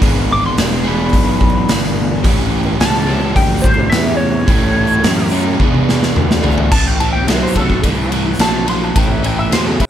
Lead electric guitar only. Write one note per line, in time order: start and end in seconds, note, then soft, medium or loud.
0.32 0.44 D6 medium
0.46 0.60 C6 loud
0.60 0.74 D6 medium
0.74 0.88 C6 loud
0.88 2.22 B5 loud
2.81 3.35 A5 loud
3.36 3.63 G5 medium
3.62 3.90 C5 medium
3.90 4.16 E5 loud
4.17 5.27 C#5 loud
6.72 6.87 A5 medium
6.87 7.00 G5 medium
7.00 7.12 A5 medium
7.13 7.27 G5 medium
7.27 7.41 E5 medium
7.43 7.56 C5 medium
7.57 7.83 A4 medium
8.41 8.67 A5 medium
8.70 8.84 C6 medium
8.84 8.98 A5 medium
8.98 9.12 G5 medium
9.12 9.26 E5 medium
9.26 9.38 G5 medium
9.39 9.52 E5 medium
9.53 9.66 C5 medium
9.66 9.79 A4 medium
9.81 9.85 E4 medium